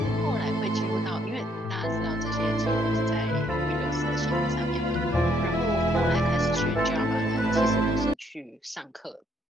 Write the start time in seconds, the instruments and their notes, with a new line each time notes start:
Already playing: harp A2 C4 E4
0.00 double bass section A1, cello section A2, timpani A2, viola section E3 A4, french horn section C4, harp A4
0.04 french horn section A3, violin section A4 C6
1.37 clarinet G4, oboe G4
1.63 harp A2
1.67 harp C4
1.73 harp E4 A4
1.82 double bass section A1, cello section A2, bassoon E3, french horn section A3 E4, viola section C4, violin section E4 A4 C6, oboe A4, clarinet A4, flute section C6
2.23 viola section D4, clarinet D5, oboe D5
2.66 bassoon E3, viola section E4, clarinet C5, oboe C5, flute section C6
3.27 harp D3, clarinet B4, oboe B4
3.34 harp B3
3.39 harp F4
3.43 harp B4
3.48 cello section D2, double bass section D2, bassoon F3, french horn section B3 F4, viola section F4, violin section F4 B4 B5, clarinet A4, oboe A4, flute section B5
3.90 viola section D4, oboe A4, clarinet A4
4.31 bassoon F3, viola section F4, flute section B5
4.93 harp E3, clarinet B4, oboe B4
4.99 harp B3
5.03 harp F4
5.08 harp G#4
5.12 double bass section E1, timpani E2, cello section E2, bassoon F3, french horn section G#3, viola section E4, oboe D5, clarinet D5, flute section G#5, violin section G#5
5.54 oboe E5, clarinet E5
5.94 bassoon F3, clarinet B4, oboe B4, flute section G#5
6.15 oboe D5, clarinet D5
6.35 viola section D4
6.56 harp A2, clarinet B4, oboe B4
6.62 harp C4
6.66 harp E4
6.71 harp A4
6.75 double bass section A1, cello section A2, bassoon E3, french horn section C4 E4, viola section C4, violin section E4 C5 A5, clarinet A4, oboe A4, flute section C6
6.97 clarinet A4, oboe A4
7.38 oboe B4, clarinet B4
7.56 bassoon E3, viola section E4, clarinet C5, oboe C5, flute section C6
7.98 viola section D4